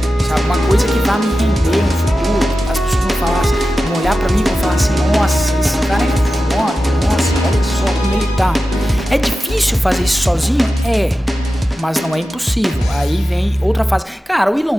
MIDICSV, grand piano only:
0, 0, Header, 1, 2, 480
1, 0, Start_track
1, 0, Tempo, 340909
1, 1000, Time_signature, 4, 2, 24, 8
1, 20592, End_track
2, 0, Start_track
2, 0, Title_t, "Grand piano"
2, 0, Program_c, 0, 0
2, 0, Control_c, 0, 64, 127
2, 0, Note_on_c, 0, 52, 82
2, 0, Note_on_c, 0, 59, 76
2, 0, Note_on_c, 0, 61, 77
2, 0, Note_on_c, 0, 68, 93
2, 0, Note_on_c, 0, 75, 78
2, 714, Note_off_c, 0, 52, 0
2, 723, Note_off_c, 0, 59, 0
2, 731, Note_off_c, 0, 61, 0
2, 740, Note_off_c, 0, 75, 0
2, 741, Note_on_c, 0, 52, 98
2, 749, Note_off_c, 0, 68, 0
2, 750, Note_on_c, 0, 59, 88
2, 759, Note_on_c, 0, 61, 90
2, 767, Note_on_c, 0, 63, 90
2, 776, Note_on_c, 0, 68, 106
2, 959, Note_off_c, 0, 52, 0
2, 967, Note_off_c, 0, 59, 0
2, 971, Note_off_c, 0, 61, 0
2, 975, Note_off_c, 0, 63, 0
2, 980, Note_off_c, 0, 68, 0
2, 981, Note_on_c, 0, 52, 82
2, 990, Note_on_c, 0, 59, 78
2, 999, Note_on_c, 0, 61, 79
2, 1008, Note_on_c, 0, 63, 78
2, 1017, Note_on_c, 0, 68, 93
2, 1105, Note_off_c, 0, 52, 0
2, 1110, Note_off_c, 0, 59, 0
2, 1114, Note_off_c, 0, 61, 0
2, 1118, Note_off_c, 0, 63, 0
2, 1123, Note_off_c, 0, 68, 0
2, 1944, Note_on_c, 0, 52, 78
2, 1952, Note_on_c, 0, 59, 69
2, 1960, Note_on_c, 0, 61, 71
2, 1969, Note_on_c, 0, 63, 69
2, 1978, Note_on_c, 0, 68, 84
2, 2284, Note_off_c, 0, 52, 0
2, 2292, Note_off_c, 0, 59, 0
2, 2298, Note_off_c, 0, 61, 0
2, 2303, Note_off_c, 0, 63, 0
2, 2305, Note_on_c, 0, 52, 90
2, 2307, Note_off_c, 0, 68, 0
2, 2313, Note_on_c, 0, 59, 84
2, 2323, Note_on_c, 0, 61, 84
2, 2332, Note_on_c, 0, 63, 86
2, 2340, Note_on_c, 0, 70, 98
2, 2400, Note_off_c, 0, 52, 0
2, 2407, Note_off_c, 0, 59, 0
2, 2412, Note_off_c, 0, 61, 0
2, 2416, Note_off_c, 0, 63, 0
2, 2420, Note_off_c, 0, 70, 0
2, 2421, Note_on_c, 0, 52, 88
2, 2430, Note_on_c, 0, 59, 83
2, 2439, Note_on_c, 0, 61, 80
2, 2448, Note_on_c, 0, 63, 84
2, 2456, Note_on_c, 0, 68, 94
2, 2883, Note_off_c, 0, 52, 0
2, 2886, Note_on_c, 0, 54, 84
2, 2887, Note_off_c, 0, 59, 0
2, 2891, Note_off_c, 0, 61, 0
2, 2896, Note_off_c, 0, 63, 0
2, 2900, Note_off_c, 0, 68, 0
2, 2903, Note_on_c, 0, 58, 73
2, 2921, Note_on_c, 0, 61, 76
2, 2936, Control_c, 0, 64, 0
2, 2938, Note_on_c, 0, 64, 78
2, 2956, Note_on_c, 0, 68, 93
2, 3147, Control_c, 0, 64, 127
2, 4555, Note_off_c, 0, 54, 0
2, 4563, Note_off_c, 0, 58, 0
2, 4572, Note_off_c, 0, 61, 0
2, 4581, Note_off_c, 0, 64, 0
2, 4581, Note_on_c, 0, 54, 101
2, 4590, Note_off_c, 0, 68, 0
2, 4590, Note_on_c, 0, 58, 89
2, 4599, Note_on_c, 0, 61, 89
2, 4607, Note_on_c, 0, 64, 89
2, 4617, Note_on_c, 0, 68, 114
2, 4801, Note_off_c, 0, 54, 0
2, 4807, Note_off_c, 0, 58, 0
2, 4811, Note_off_c, 0, 61, 0
2, 4816, Note_off_c, 0, 64, 0
2, 4820, Note_off_c, 0, 68, 0
2, 4822, Note_on_c, 0, 54, 84
2, 4831, Note_on_c, 0, 58, 76
2, 4840, Note_on_c, 0, 61, 78
2, 4849, Note_on_c, 0, 64, 78
2, 4858, Note_on_c, 0, 68, 92
2, 4945, Note_off_c, 0, 54, 0
2, 4950, Note_off_c, 0, 58, 0
2, 4954, Note_off_c, 0, 61, 0
2, 4959, Note_off_c, 0, 64, 0
2, 4963, Note_off_c, 0, 68, 0
2, 5763, Note_on_c, 0, 54, 81
2, 5781, Note_on_c, 0, 58, 72
2, 5799, Note_on_c, 0, 61, 73
2, 5816, Note_on_c, 0, 64, 70
2, 5833, Note_on_c, 0, 68, 86
2, 6473, Note_off_c, 0, 54, 0
2, 6482, Note_off_c, 0, 58, 0
2, 6491, Note_off_c, 0, 61, 0
2, 6500, Note_off_c, 0, 64, 0
2, 6503, Note_on_c, 0, 52, 92
2, 6508, Note_off_c, 0, 68, 0
2, 6511, Note_on_c, 0, 59, 88
2, 6520, Note_on_c, 0, 61, 87
2, 6528, Note_on_c, 0, 63, 89
2, 6538, Note_on_c, 0, 66, 103
2, 6541, Control_c, 0, 64, 0
2, 6704, Note_off_c, 0, 52, 0
2, 6721, Note_off_c, 0, 59, 0
2, 6725, Note_on_c, 0, 52, 83
2, 6732, Note_off_c, 0, 61, 0
2, 6736, Note_off_c, 0, 63, 0
2, 6741, Note_off_c, 0, 66, 0
2, 6742, Note_on_c, 0, 59, 78
2, 6761, Note_on_c, 0, 61, 76
2, 6771, Control_c, 0, 64, 127
2, 6777, Note_on_c, 0, 63, 75
2, 6795, Note_on_c, 0, 68, 95
2, 8394, Note_off_c, 0, 52, 0
2, 8403, Note_off_c, 0, 59, 0
2, 8412, Note_off_c, 0, 61, 0
2, 8420, Note_off_c, 0, 63, 0
2, 8421, Note_on_c, 0, 52, 100
2, 8429, Note_off_c, 0, 68, 0
2, 8430, Note_on_c, 0, 59, 91
2, 8438, Note_on_c, 0, 61, 89
2, 8447, Note_on_c, 0, 63, 89
2, 8456, Note_on_c, 0, 68, 108
2, 8639, Note_off_c, 0, 52, 0
2, 8647, Note_off_c, 0, 59, 0
2, 8651, Note_off_c, 0, 61, 0
2, 8655, Note_off_c, 0, 63, 0
2, 8660, Note_off_c, 0, 68, 0
2, 8660, Note_on_c, 0, 52, 83
2, 8668, Note_on_c, 0, 59, 78
2, 8677, Note_on_c, 0, 61, 77
2, 8686, Note_on_c, 0, 63, 78
2, 8695, Note_on_c, 0, 68, 93
2, 8784, Note_off_c, 0, 52, 0
2, 8788, Note_off_c, 0, 59, 0
2, 8793, Note_off_c, 0, 61, 0
2, 8797, Note_off_c, 0, 63, 0
2, 8802, Note_off_c, 0, 68, 0
2, 9622, Note_on_c, 0, 52, 78
2, 9631, Note_on_c, 0, 59, 68
2, 9639, Note_on_c, 0, 61, 71
2, 9648, Note_on_c, 0, 63, 70
2, 9657, Note_on_c, 0, 68, 89
2, 9962, Note_off_c, 0, 52, 0
2, 9972, Note_off_c, 0, 59, 0
2, 9978, Note_off_c, 0, 61, 0
2, 9982, Note_off_c, 0, 63, 0
2, 9984, Note_on_c, 0, 52, 89
2, 9987, Note_off_c, 0, 68, 0
2, 9993, Note_on_c, 0, 59, 84
2, 10002, Note_on_c, 0, 61, 85
2, 10011, Note_on_c, 0, 63, 85
2, 10019, Note_on_c, 0, 70, 102
2, 10082, Note_off_c, 0, 52, 0
2, 10087, Note_off_c, 0, 59, 0
2, 10092, Note_off_c, 0, 61, 0
2, 10096, Note_off_c, 0, 63, 0
2, 10100, Note_off_c, 0, 70, 0
2, 10103, Note_on_c, 0, 52, 87
2, 10111, Note_on_c, 0, 59, 82
2, 10120, Note_on_c, 0, 61, 83
2, 10128, Note_on_c, 0, 63, 81
2, 10137, Note_on_c, 0, 68, 97
2, 10563, Note_off_c, 0, 52, 0
2, 10564, Note_on_c, 0, 54, 76
2, 10567, Note_off_c, 0, 59, 0
2, 10572, Note_off_c, 0, 61, 0
2, 10576, Note_off_c, 0, 63, 0
2, 10580, Note_off_c, 0, 68, 0
2, 10582, Note_on_c, 0, 56, 73
2, 10600, Note_on_c, 0, 59, 73
2, 10615, Control_c, 0, 64, 0
2, 10618, Note_on_c, 0, 63, 73
2, 10635, Note_on_c, 0, 68, 87
2, 10897, Control_c, 0, 64, 127
2, 12234, Note_off_c, 0, 54, 0
2, 12243, Note_off_c, 0, 56, 0
2, 12252, Note_off_c, 0, 59, 0
2, 12261, Note_off_c, 0, 63, 0
2, 12263, Note_on_c, 0, 54, 91
2, 12269, Note_off_c, 0, 68, 0
2, 12272, Note_on_c, 0, 56, 85
2, 12280, Note_on_c, 0, 59, 82
2, 12288, Note_on_c, 0, 63, 83
2, 12297, Note_on_c, 0, 68, 100
2, 12483, Note_off_c, 0, 54, 0
2, 12488, Note_off_c, 0, 56, 0
2, 12492, Note_off_c, 0, 59, 0
2, 12496, Note_off_c, 0, 63, 0
2, 12500, Note_off_c, 0, 68, 0
2, 12541, Control_c, 0, 64, 0
2, 20592, End_track
0, 0, End_of_file